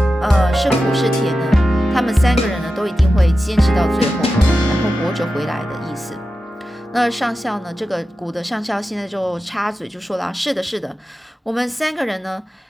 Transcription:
0.00 0.73 C#3 medium
0.00 0.73 C4 medium
0.00 0.73 D#4 medium
0.00 0.74 F4 medium
0.00 0.73 G#4 medium
0.00 0.28 C5 medium
0.30 0.52 C5 medium
0.30 0.52 D#5 medium
0.30 kick medium
0.30 closed hi-hat medium
0.53 0.92 C#5 medium
0.53 0.92 F5 medium
0.70 1.38 C3 medium
0.70 1.38 A#3 medium
0.70 1.39 C#4 medium
0.70 1.39 E4 medium
0.70 0.80 F#4 medium
0.70 cross-stick loud
0.70 closed hi-hat medium
0.81 1.43 G4 medium
1.12 closed hi-hat medium
1.52 2.63 G#3 medium
1.52 2.64 C4 medium
1.52 2.64 D#4 medium
1.52 2.65 F4 medium
1.52 kick loud
2.17 kick medium
2.37 cross-stick loud
2.99 kick loud
3.18 kick medium
3.58 4.35 G#3 medium
3.58 4.38 C4 medium
3.58 4.41 D#4 medium
3.58 3.67 G4 medium
3.58 kick medium
3.68 4.45 G#4 medium
4.01 snare medium
4.23 snare medium
4.34 9.20 A#2 medium
4.34 9.23 G#3 medium
4.40 9.26 C4 medium
4.40 9.29 C#4 medium
4.40 kick medium
4.40 crash medium
4.46 9.32 D#4 medium
4.46 9.35 F4 medium

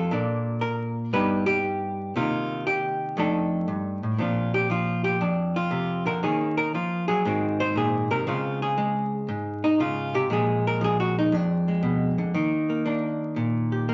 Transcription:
0.00 0.11 F2 medium
0.00 0.11 F4 medium
0.00 0.96 A4 medium
0.11 1.13 A#2 medium
0.11 1.11 A#3 soft
0.11 1.12 D4 soft
0.61 1.12 A#4 medium
1.13 2.13 G2 medium
1.13 2.13 G3 soft
1.13 2.13 B3 soft
1.13 2.14 D#4 soft
1.13 1.46 B4 medium
1.46 2.14 G4 loud
2.16 3.15 C3 medium
2.16 3.17 D#3 soft
2.16 3.15 A#3 soft
2.16 3.16 D#4 soft
2.16 2.66 F4 medium
2.67 3.17 G4 medium
3.17 3.67 F2 medium
3.17 4.17 A3 soft
3.17 4.17 D4 soft
3.17 4.17 D#4 soft
3.17 4.20 A4 medium
3.68 4.02 G2 medium
4.03 4.19 A2 medium
4.18 5.20 A#2 medium
4.18 4.68 F3 soft
4.18 6.21 C4 soft
4.18 5.20 D4 soft
4.18 4.54 F4 soft
4.54 4.70 G4 medium
4.70 6.20 F3 medium
4.70 5.04 F4 medium
5.04 5.20 G4 medium
5.21 6.22 F2 medium
5.21 5.55 D4 medium
5.56 6.06 F4 medium
5.71 6.05 C3 medium
6.06 6.22 D3 medium
6.06 6.22 A#4 medium
6.23 6.73 D#3 medium
6.23 7.23 A#3 soft
6.23 7.23 C#4 soft
6.23 6.57 G#4 medium
6.57 6.73 A#4 medium
6.74 7.08 F3 medium
6.74 7.07 F4 medium
7.08 7.24 F#3 medium
7.08 7.58 G#4 medium
7.25 8.24 G#2 medium
7.25 8.27 D#3 soft
7.25 8.25 C4 medium
7.25 8.25 F#4 soft
7.60 7.76 C5 loud
7.76 8.09 A#2 medium
7.76 8.10 G#4 medium
8.11 8.26 C3 medium
8.11 8.27 A#4 medium
8.27 9.28 C#3 medium
8.27 8.77 G#3 soft
8.27 10.29 C4 soft
8.27 8.61 F4 medium
8.62 9.12 G#4 medium
8.78 10.28 G#3 medium
9.29 10.28 G#2 medium
9.64 9.79 D#4 medium
9.80 10.14 C#3 medium
9.80 10.14 F4 medium
10.14 10.30 C3 medium
10.14 10.30 G4 medium
10.30 11.32 A#2 medium
10.30 10.80 F3 soft
10.30 11.67 G#3 soft
10.30 10.66 G#4 medium
10.67 10.82 A#4 medium
10.81 12.32 F3 medium
10.81 10.99 G#4 medium
11.00 11.16 F#4 medium
11.19 11.34 D#4 medium
11.32 12.34 F2 medium
11.32 12.85 D4 medium
11.68 12.35 G#3 soft
11.83 12.17 B2 medium
12.18 12.34 D3 medium
12.34 13.93 D#3 medium
12.34 12.69 A#3 soft
12.70 12.84 A#3 soft
12.86 13.87 A#3 medium
12.86 13.93 D4 soft
13.36 13.93 A#2 medium
13.72 13.93 G4 soft
13.89 13.93 A#3 medium

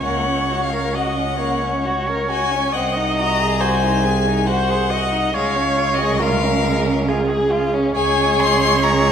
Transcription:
0.00 2.74 C#2 medium
0.00 0.97 C#5 medium
0.05 0.28 A#3 medium
0.05 0.65 F#5 medium
0.26 0.51 C#4 medium
0.49 0.73 F#4 medium
0.63 0.96 F5 medium
0.72 0.96 A#4 medium
0.95 1.20 F#4 medium
0.95 1.39 D#5 medium
0.95 1.85 F#5 medium
1.18 1.41 C#4 medium
1.39 1.65 A#3 medium
1.39 2.74 C#5 medium
1.63 1.87 C#4 medium
1.85 2.10 F#4 medium
2.09 2.32 A#4 medium
2.30 2.53 F#4 medium
2.30 2.75 G#5 medium
2.52 2.73 C#4 medium
2.72 5.36 C2 medium
2.72 2.97 C4 medium
2.72 3.62 D#5 medium
2.72 3.17 F#5 medium
2.96 3.22 D#4 medium
3.17 3.43 F#4 medium
3.17 3.63 A#5 medium
3.41 3.63 G#4 medium
3.60 3.86 F#4 medium
3.60 4.04 C5 medium
3.60 4.48 G#5 medium
3.85 4.06 D#4 medium
4.02 4.28 C4 medium
4.02 4.46 G#4 medium
4.27 4.49 D#4 medium
4.47 4.72 F#4 medium
4.47 4.92 C5 medium
4.47 5.34 F#5 medium
4.70 4.92 G#4 medium
4.90 5.14 F#4 medium
4.90 5.35 D#5 medium
5.12 5.33 D#4 medium
5.34 7.95 C#2 medium
5.34 5.58 G#3 medium
5.34 6.20 C#5 medium
5.34 5.96 F5 medium
5.56 5.79 C#4 medium
5.77 6.01 F4 medium
5.94 6.24 D#5 medium
6.00 6.22 G#4 medium
6.21 6.45 F4 medium
6.21 7.09 A#4 medium
6.21 7.10 F5 medium
6.44 6.67 C#4 medium
6.65 6.88 G#3 medium
6.86 7.09 C#4 medium
7.08 7.32 F4 medium
7.08 7.94 G#4 medium
7.30 7.53 G#4 medium
7.52 7.76 F4 medium
7.74 7.95 C#4 medium
7.95 9.12 C#2 medium
7.95 8.79 G#4 medium
7.95 9.12 C#5 medium
7.95 8.41 G#5 loud
8.40 8.85 C6 loud
8.83 9.12 G#4 medium
8.83 9.12 A#5 loud

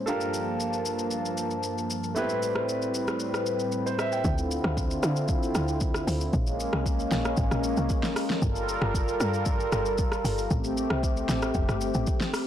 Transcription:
0.06 2.14 G2 medium
0.06 2.14 F3 medium
0.06 2.14 A#3 medium
0.06 2.12 D4 medium
0.06 2.12 F4 medium
0.06 2.13 G4 medium
0.06 2.11 A4 medium
0.06 2.13 A#4 medium
0.06 2.14 A5 medium
0.06 shaker medium
0.21 shaker medium
0.34 shaker medium
0.60 shaker medium
0.73 shaker soft
0.86 shaker medium
0.99 shaker medium
1.11 shaker medium
1.25 shaker medium
1.38 shaker medium
1.51 shaker soft
1.63 shaker medium
1.78 shaker medium
1.90 shaker medium
2.04 shaker soft
2.15 4.23 A2 medium
2.15 4.23 G3 medium
2.15 4.20 A3 medium
2.15 2.22 B3 medium
2.15 4.23 C4 medium
2.15 4.21 E4 medium
2.15 4.21 G4 medium
2.15 4.23 B4 medium
2.15 3.70 B4 medium
2.15 shaker medium
2.22 4.24 C4 medium
2.29 shaker medium
2.43 shaker medium
2.55 cross-stick medium
2.69 shaker medium
2.82 shaker soft
2.94 shaker medium
3.08 cross-stick medium
3.08 shaker medium
3.20 shaker medium
3.34 cross-stick medium
3.34 shaker soft
3.46 shaker medium
3.59 shaker soft
3.72 shaker medium
3.86 3.98 C5 medium
3.86 shaker medium
3.99 4.12 E5 medium
3.99 cross-stick loud
3.99 shaker medium
4.12 4.37 G5 medium
4.12 shaker soft
4.25 4.60 D2 loud
4.25 6.31 D3 medium
4.25 6.31 C4 medium
4.25 6.31 E4 medium
4.25 6.31 F4 medium
4.25 kick loud
4.25 shaker medium
4.38 shaker medium
4.51 shaker loud
4.64 4.99 D2 loud
4.64 cross-stick loud
4.77 kick medium
4.77 shaker medium
4.91 shaker medium
5.03 5.50 D3 loud
5.03 cross-stick loud
5.03 shaker loud
5.16 shaker medium
5.28 kick loud
5.28 shaker medium
5.43 shaker medium
5.55 6.02 D2 loud
5.55 cross-stick loud
5.55 shaker loud
5.68 shaker medium
5.81 kick loud
5.81 shaker medium
5.94 cross-stick medium
5.94 shaker medium
6.07 6.31 D2 medium
6.07 open hi-hat medium
6.07 shaker medium
6.21 shaker medium
6.33 6.69 A#1 loud
6.33 8.40 G#3 medium
6.33 8.40 A#3 medium
6.33 8.40 C#4 medium
6.33 kick loud
6.33 shaker medium
6.47 shaker medium
6.60 shaker loud
6.73 7.08 C2 medium
6.73 cross-stick loud
6.86 kick medium
6.86 shaker medium
6.99 shaker medium
7.12 7.35 A#1 loud
7.12 snare medium
7.12 shaker loud
7.25 cross-stick loud
7.25 shaker medium
7.37 7.50 G#1 loud
7.37 kick loud
7.37 shaker medium
7.51 7.75 A#1 loud
7.51 cross-stick medium
7.51 shaker medium
7.64 shaker loud
7.77 7.89 C2 loud
7.77 shaker medium
7.89 kick loud
7.89 shaker medium
8.03 snare medium
8.03 shaker medium
8.16 cross-stick loud
8.16 open hi-hat medium
8.16 shaker loud
8.30 snare medium
8.30 shaker medium
8.42 8.78 G1 loud
8.42 10.49 G3 medium
8.42 10.49 F4 medium
8.42 10.49 A4 medium
8.42 10.49 A#4 loud
8.42 kick loud
8.42 shaker medium
8.56 shaker medium
8.69 shaker loud
8.82 9.16 G1 loud
8.82 cross-stick loud
8.95 kick medium
8.95 shaker medium
9.08 shaker medium
9.20 9.67 G2 loud
9.20 cross-stick loud
9.20 shaker loud
9.34 shaker medium
9.46 kick loud
9.46 shaker medium
9.60 shaker medium
9.72 10.19 G1 medium
9.72 cross-stick loud
9.72 shaker loud
9.86 shaker medium
9.98 kick loud
9.98 shaker medium
10.12 cross-stick medium
10.12 shaker medium
10.25 10.48 G1 loud
10.25 open hi-hat medium
10.25 shaker medium
10.38 shaker medium
10.51 10.86 A1 loud
10.51 12.47 A3 medium
10.51 12.47 C4 medium
10.51 12.47 G4 medium
10.51 kick loud
10.51 shaker medium
10.64 shaker medium
10.77 shaker medium
10.90 11.25 C2 medium
10.90 cross-stick loud
11.03 kick medium
11.03 shaker medium
11.17 shaker medium
11.29 11.52 A1 medium
11.29 snare medium
11.29 shaker loud
11.42 cross-stick loud
11.42 shaker medium
11.54 11.67 F1 loud
11.54 kick loud
11.54 shaker medium
11.69 11.92 G1 loud
11.69 cross-stick medium
11.69 shaker medium
11.81 shaker loud
11.94 12.06 A1 medium
11.94 shaker medium
12.07 kick loud
12.07 shaker medium
12.21 snare medium
12.21 shaker medium
12.34 cross-stick loud
12.34 open hi-hat medium
12.34 shaker medium

